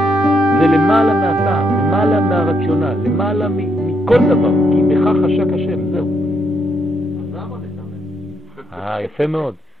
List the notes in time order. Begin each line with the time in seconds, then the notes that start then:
Already playing: G2 B3 D4 G4
0.24 D4
0.52 B3
1.08 D4
1.38 G2
1.69 B3
2.02 D4
2.37 F#4
2.70 D4
3.06 B3
3.42 F#4
3.78 D4
4.09 G2
4.13 D3 F#3
4.19 B3 D4
4.24 F#4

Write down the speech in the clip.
זה למעלה מהטעם, למעלה מהרציונל, למעלה מ- מכל דבר, כי בכך חשק השם, זהו. אז למה להתאמץ? אה, יפה מאוד.